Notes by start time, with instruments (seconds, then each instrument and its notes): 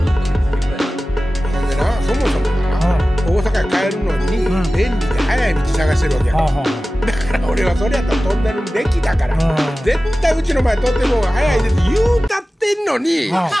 Already playing: synth drone C#3 F#3, koto C#4 E4 A4 F#5, synth texture C#4 C#5
0.07 sub bass F#1, koto F#4, synth drone F#4, kick
0.17 cross-stick
0.25 closed hi-hat
0.35 kick, cross-stick
0.53 cross-stick
0.62 koto F#5, closed hi-hat
0.80 cross-stick, snare
0.98 cross-stick, closed hi-hat
1.08 sub bass E1
1.17 koto E4, cross-stick
1.35 closed hi-hat
1.45 cross-stick
1.54 koto F#4
1.63 cross-stick
1.72 closed hi-hat
1.81 kick, cross-stick
1.90 koto F#5
2.08 koto A4, cross-stick, closed hi-hat
2.14 sub bass F#1, closed hi-hat
2.20 closed hi-hat
2.27 cross-stick, snare
2.45 koto B4, cross-stick, closed hi-hat
2.47 cross-stick
2.50 cross-stick
2.52 cross-stick
2.54 cross-stick
2.57 cross-stick
2.59 cross-stick
2.61 koto F#3, cross-stick
2.73 cross-stick
2.81 sub bass A1, koto A4, closed hi-hat
2.91 cross-stick
3.00 sub bass F#1, synth drone E4, koto F#4, synth texture F#4, kick, cross-stick
3.18 cross-stick, closed hi-hat
3.28 kick
3.46 cross-stick
3.55 koto F#5, closed hi-hat
3.64 cross-stick
3.73 snare
3.83 cross-stick
3.91 closed hi-hat
4.01 sub bass E1
4.10 koto E4, cross-stick
4.19 digital synth lead A4
4.28 cross-stick, closed hi-hat
4.37 digital synth lead F#4
4.46 cross-stick
4.64 digital synth lead F#4, closed hi-hat
4.74 kick, cross-stick
4.83 koto F#5
4.92 cross-stick
5.01 koto A4, closed hi-hat
5.11 sub bass F#1, cross-stick
5.20 snare
5.38 koto F#4, cross-stick, closed hi-hat
5.56 koto C#4, cross-stick
5.65 sub bass F#1, digital synth lead E4
5.74 cross-stick, closed hi-hat
5.84 sub bass F#2
5.93 sub bass F#1, synth drone B3, koto F#4, kick
6.02 cross-stick
6.11 closed hi-hat
6.21 kick, cross-stick
6.39 cross-stick
6.47 koto F#5, closed hi-hat
6.66 cross-stick, snare
6.84 cross-stick, closed hi-hat
6.94 sub bass E1
7.02 koto E4, cross-stick
7.21 closed hi-hat
7.30 cross-stick
7.48 cross-stick
7.57 closed hi-hat
7.67 kick, cross-stick
7.75 koto F#5
7.94 koto A4, cross-stick, closed hi-hat
8.03 sub bass F#1
8.12 cross-stick, snare
8.30 koto F#4, cross-stick, closed hi-hat
8.40 sub bass A1
8.49 koto A4
8.58 cross-stick
8.67 closed hi-hat
8.76 cross-stick
8.85 sub bass F#1, synth drone C#3 F#3 F#4, koto F#4, kick, cross-stick
9.03 cross-stick, closed hi-hat
9.13 kick
9.31 cross-stick
9.40 koto F#5, closed hi-hat
9.50 cross-stick
9.58 snare
9.68 cross-stick
9.76 closed hi-hat
9.86 sub bass E1
9.95 koto E4, cross-stick
10.04 digital synth lead A4
10.13 cross-stick, closed hi-hat
10.23 closed hi-hat
10.31 cross-stick
10.50 closed hi-hat
10.59 kick, cross-stick
10.68 koto F#5
10.77 cross-stick
10.86 koto A4, digital synth lead B4, closed hi-hat
10.96 sub bass F#1, digital synth lead B4, cross-stick
11.05 snare
11.23 koto F#4, cross-stick, closed hi-hat
11.41 koto C#4, cross-stick
11.51 sub bass F#1, digital synth lead A4
11.60 digital synth lead A4, cross-stick, closed hi-hat
11.69 sub bass F#2, closed hi-hat
11.78 sub bass F#1, koto F#4, kick
11.87 cross-stick
11.96 closed hi-hat
12.06 kick, cross-stick
12.24 cross-stick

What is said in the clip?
と1キロぐらいバック ほんでなそもそもがな、うん。大阪へ帰るのに、うん。便利で早い道探してるわけや、だから俺はそれやったらトンネルもできたから、うん。絶対うちの前通っていこうが早いでって言うたってんのに、ん。